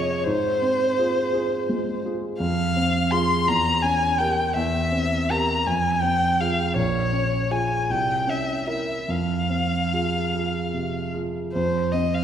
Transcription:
Already playing: F2 C3 C4 F4 G#4 C#5
0.24 G#2 C5
0.62 C4
0.98 F4 G#4
1.33 F4 G#4
1.69 G#3
2.05 F4 G#4
2.40 F2 F5
2.76 C4
3.11 F4 G#4 C6
3.48 E2 A#5
3.82 C#4 G#5
4.19 G4 A#4 G5
4.55 E2 E5
4.92 C4
5.30 G4 A#4 A#5
5.67 F2 G#5
6.03 C4 G5
6.40 F4 G#4 F5
6.75 A#1 C#5
7.12 C#4
7.51 F4 G#4 G#5
7.89 C2 G5
8.27 C#4 E5
8.67 E4 A#4 E5
9.08 F2 F5
9.50 C4
9.93 F4 G#4
10.34 F4 G#4
10.73 C3
11.13 F4 G#4
11.52 F2 C5
11.92 C4 D#5
12.14 F5

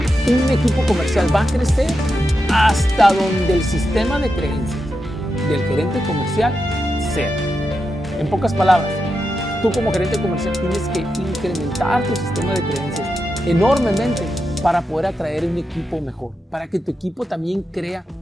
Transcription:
Already playing: D3 A3
0.07 D2 C4 D5, kick, ride
0.28 snare, closed hi-hat
0.38 D4 A4 D5
0.48 ride
0.68 C5, closed hi-hat
0.88 D2, snare, ride
1.08 closed hi-hat
1.18 D4 A4 D5
1.28 D2 A4, ride
1.48 closed hi-hat
1.69 G4, kick, ride
1.89 D2, snare, closed hi-hat
1.99 D4 A4 D5
2.09 A1 G4, ride
2.19 D2
2.29 kick, closed hi-hat
2.49 snare, ride
2.59 closed hi-hat
2.69 D4 G4 A4 D5, snare, closed hi-hat
2.79 kick
2.89 ride
3.00 snare
3.10 snare, closed hi-hat
3.20 snare
3.30 D2 D3 A3 F4 D5, impact
3.90 C5
4.51 A4
4.91 G2 B3 G4 B4
5.31 B4
5.91 A4
6.52 D2 A3 F4 F5
7.12 D5
7.73 C5
8.13 G2 D3 A#3 G4 D5
8.53 D5
9.14 F5
9.74 D2 D3 A3 F4 D5, closed hi-hat
9.94 closed hi-hat
10.14 closed hi-hat
10.34 C5
10.55 closed hi-hat
10.75 closed hi-hat
10.95 A4, closed hi-hat
11.15 closed hi-hat
11.35 G2 B3 G4 B4, closed hi-hat
11.55 closed hi-hat
11.75 B4, closed hi-hat
12.16 closed hi-hat
12.36 A4, closed hi-hat
12.56 closed hi-hat
12.76 closed hi-hat
12.96 D2 A3 F4 F5, closed hi-hat
13.16 closed hi-hat
13.36 closed hi-hat
13.57 D5
13.77 closed hi-hat
13.97 closed hi-hat
14.17 C5, closed hi-hat
14.37 closed hi-hat
14.57 G2 A#3 G4 D5, closed hi-hat

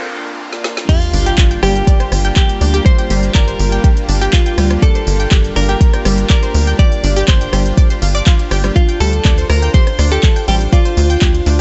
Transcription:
Already playing: A#3 D4 F4, noise sweep
0.53 snare
0.64 snare
0.77 snare
0.89 G3 A#3 D4 F4 G4 F5, kick, closed hi-hat, crash, sub drop
1.02 closed hi-hat
1.13 G1 D4, open hi-hat
1.26 G4, closed hi-hat
1.38 G1, kick, clap, closed hi-hat
1.51 G5, closed hi-hat
1.63 G1 G3 G4 G5, cross-stick, open hi-hat
1.75 closed hi-hat
1.87 D5, kick, closed hi-hat
2.00 C5, cross-stick, closed hi-hat
2.12 G1, cross-stick, open hi-hat
2.25 G5, closed hi-hat
2.36 G4 G5, kick, clap, closed hi-hat
2.49 closed hi-hat
2.61 D2 D4, open hi-hat
2.74 G4, closed hi-hat
2.86 C5 C6, kick, closed hi-hat
2.98 G5, closed hi-hat
3.10 G1 G3, open hi-hat
3.23 closed hi-hat
3.35 G1 A#4 D5 A#5, kick, clap, closed hi-hat
3.48 C5, closed hi-hat
3.59 G1, open hi-hat
3.72 G5, closed hi-hat
3.84 G4, kick, closed hi-hat
3.97 closed hi-hat
4.09 G1 D4, open hi-hat
4.21 G4, closed hi-hat
4.33 F4 F5, kick, clap, closed hi-hat
4.46 G5, closed hi-hat
4.58 D2 G3, cross-stick, open hi-hat
4.71 cross-stick, closed hi-hat
4.82 A4 D5 A5, kick, closed hi-hat
4.95 C5, closed hi-hat
5.07 G1, open hi-hat
5.20 G5, closed hi-hat
5.31 G1 G4, kick, clap, closed hi-hat
5.44 closed hi-hat
5.56 G1 D4 A#4 A#5, open hi-hat
5.69 G4, closed hi-hat
5.81 kick, closed hi-hat
5.93 G5, cross-stick, closed hi-hat
6.05 G1 G3, cross-stick, open hi-hat
6.18 closed hi-hat
6.30 A#4 D5 A#5, kick, clap, closed hi-hat
6.43 C5, closed hi-hat
6.54 D2, open hi-hat
6.67 G5, closed hi-hat
6.79 G4 D5 D6, kick, closed hi-hat
6.92 closed hi-hat
7.04 G1 D4, open hi-hat
7.16 G4, closed hi-hat
7.28 G1 C5 C6, kick, clap, closed hi-hat
7.41 G5, closed hi-hat
7.53 G1 G3, cross-stick, open hi-hat
7.66 closed hi-hat
7.77 D5, kick, closed hi-hat
7.90 C5, closed hi-hat
8.02 G1 F4, open hi-hat
8.15 D5, closed hi-hat
8.26 F4, kick, clap, closed hi-hat
8.39 closed hi-hat
8.51 G1 G4, cross-stick, open hi-hat
8.64 G3, cross-stick, closed hi-hat
8.76 F4 C5 F5, kick, closed hi-hat
8.89 G5, closed hi-hat
9.00 D2 G3 A4 A5, open hi-hat
9.13 closed hi-hat
9.25 D2 D5, kick, clap, closed hi-hat
9.38 C5, closed hi-hat
9.49 D2 A#4 A#5, cross-stick, open hi-hat
9.62 G5, closed hi-hat
9.74 G4 C5 C6, kick, closed hi-hat
9.87 cross-stick, closed hi-hat
9.99 D2 D4, cross-stick, open hi-hat
10.12 G4 A4 A5, closed hi-hat
10.23 kick, clap, closed hi-hat
10.36 G5, closed hi-hat
10.48 A1 G3 G4 G5, open hi-hat
10.61 closed hi-hat
10.73 F4 D5 F5, kick, closed hi-hat
10.85 C5, closed hi-hat
10.97 D2, open hi-hat
11.10 G5, closed hi-hat
11.22 D2 G4, kick, clap, closed hi-hat
11.35 closed hi-hat
11.46 D2 D4, open hi-hat

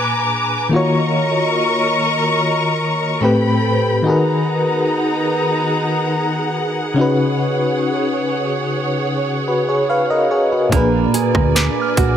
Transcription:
Already playing: A#2 A#3 D4 G#4 B4 G#5 A#5 D6
0.69 D#3 A#3 F4 A#4 D#5 A#5 C#6
0.75 F#4 C#5
3.21 A2 A3 C4 G4 A4 B4 G5 B5
4.03 D#3 B3 D#4 F#4 G#4 F#5 A#5
4.07 G#4 A#4 B4
6.94 C#3 C#4 D#4 C#5
6.99 F#4 B4
9.48 F#4 B4
9.69 G#4 C#5
9.90 B4 F5
10.10 A#4 D#5
10.31 G#4 C#5
10.52 F#4 B4
10.69 A#1 A#2 A#3 D4 D5 G#5, kick, closed hi-hat
10.75 G#4 B4
11.14 G#4, closed hi-hat
11.35 D2, kick, cross-stick
11.55 B4 D6, snare, closed hi-hat
11.81 F6
11.97 A#1 F#4, kick, closed hi-hat

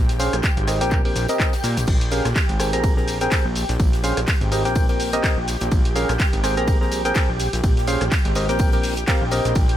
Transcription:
Already playing: A#1 G4 G5
0.09 snare, closed hi-hat
0.19 C#4 G#4 C5 F5, open hi-hat, tambourine, shaker
0.33 A#1, cross-stick, closed hi-hat, shaker
0.43 kick, snare, clap, tambourine, shaker
0.57 G#1, closed hi-hat
0.68 C4 G4 A#4 D#5, cross-stick, open hi-hat, tambourine, shaker
0.81 A#1 C4 G4 A#4 G5, snare, closed hi-hat, shaker
0.91 kick, clap, tambourine, shaker
1.05 C4 G4 A#4 G5, open hi-hat
1.16 A#1, open hi-hat, tambourine, shaker
1.28 C4 G4 A#4 D#5, closed hi-hat, tambourine, shaker
1.40 kick, snare, clap, tambourine, shaker
1.53 snare, closed hi-hat, tambourine
1.63 A#2, snare, open hi-hat, tambourine, shaker
1.77 A#1, snare, closed hi-hat, tambourine, shaker
1.87 A#1 G4 G5, kick, crash, ride, tambourine, shaker
2.01 closed hi-hat
2.11 C#4 G#4 A#4 F5, open hi-hat, tambourine, shaker
2.25 A#1, cross-stick, snare, closed hi-hat, shaker
2.36 kick, snare, clap, ride, tambourine, shaker
2.49 G#1, closed hi-hat
2.60 C4 G#4 A#4 G5, cross-stick, open hi-hat, tambourine, shaker
2.73 A#1 C4 G#4 A#4 A#5, closed hi-hat, shaker
2.83 kick, ride, tambourine, shaker
2.97 C4 G#4 A#4 A#5, snare
3.08 open hi-hat, tambourine, shaker
3.21 C4 G#4 A#4 G5, closed hi-hat, shaker
3.31 kick, snare, clap, ride, tambourine, shaker
3.45 A#1
3.56 open hi-hat, tambourine, shaker
3.69 A#1, snare, closed hi-hat, shaker
3.80 A#1, kick, ride, tambourine, shaker
3.93 snare, closed hi-hat
4.04 C#4 G#4 C5 F5, open hi-hat, tambourine, shaker
4.17 A#1, cross-stick, closed hi-hat, shaker
4.27 kick, snare, clap, ride, tambourine, shaker
4.41 G#1, closed hi-hat
4.52 C4 G4 A#4 D#5, open hi-hat, tambourine, shaker
4.65 A#1 C4 G4 A#4 G5, snare, closed hi-hat, shaker
4.75 kick, ride, tambourine, shaker
4.89 C4 G4 A#4 G5, closed hi-hat, open hi-hat
5.00 open hi-hat, shaker
5.13 C4 G4 A#4 D#5, closed hi-hat, shaker
5.24 kick, snare, clap, ride, tambourine, shaker
5.37 A#1
5.48 open hi-hat, tambourine, shaker
5.61 A#1, closed hi-hat, shaker
5.71 A#1, kick, ride, tambourine, shaker
5.85 closed hi-hat
5.96 C#4 G#4 A#4 F5, open hi-hat, tambourine, shaker
6.09 A#1, cross-stick, snare, closed hi-hat, shaker
6.19 kick, snare, clap, ride, tambourine, shaker
6.33 G#1, closed hi-hat
6.44 C4 G#4 A#4 G5, cross-stick, open hi-hat, tambourine, shaker
6.57 A#1 C4 G#4 A#4 A#5, closed hi-hat, shaker
6.67 kick, ride, tambourine, shaker
6.81 C4 G#4 A#4 A#5, snare
6.92 open hi-hat, tambourine, shaker
7.05 C4 G#4 A#4 G5, closed hi-hat, shaker
7.15 kick, snare, clap, ride, tambourine, shaker
7.29 A#1
7.39 open hi-hat, tambourine, shaker
7.53 A#1, snare, closed hi-hat, shaker
7.64 A#1, kick, ride, tambourine, shaker
7.77 snare, closed hi-hat
7.87 C#4 G#4 C5 F5, open hi-hat, tambourine, shaker
8.01 A#1, cross-stick, closed hi-hat, shaker
8.12 kick, snare, clap, ride, tambourine, shaker
8.25 G#1, closed hi-hat
8.35 C4 G4 A#4 D#5, open hi-hat, tambourine, shaker
8.49 A#1 C4 G4 A#4 G5, snare, closed hi-hat, shaker
8.59 kick, ride, tambourine, shaker
8.72 C4 G4 A#4 G5, closed hi-hat, open hi-hat
8.83 open hi-hat, shaker
8.96 closed hi-hat, shaker
9.07 C4 G4 A#4 F5, kick, snare, clap, ride, tambourine, shaker
9.21 A#1
9.31 C4 G4 A#4 D#5, open hi-hat, tambourine, shaker
9.45 A#1, closed hi-hat, shaker
9.55 A#1, kick, ride, tambourine, shaker
9.69 closed hi-hat

